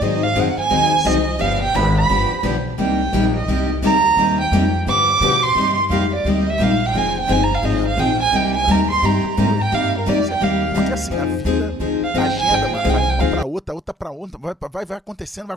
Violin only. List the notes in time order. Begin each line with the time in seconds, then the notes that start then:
0.02 D#5
0.23 F5
0.40 F#5
0.60 G#5
1.07 D#5
1.41 F5
1.62 G5
1.75 B5
1.98 B5
2.80 G5
3.36 D#5
3.85 A#5
4.41 G5
4.89 D6
5.43 C6
5.91 F5
6.15 D5
6.29 D#5
6.50 E5
6.63 F5
6.86 G5
6.98 G#5
7.20 G5
7.32 G#5
7.44 A#5
7.54 F5
7.65 D#5
7.88 F5
7.99 G5
8.22 G#5
8.36 G5
8.55 G#5
8.71 A#5
8.90 C6
9.05 A#5
9.62 G5
9.75 F5
9.98 A#4
10.09 D5
10.30 G5
10.43 F5
12.04 F5
12.18 G5
12.39 G#5
12.54 G5
12.75 F5
12.89 G5
12.98 G#5
13.09 G5
13.20 F5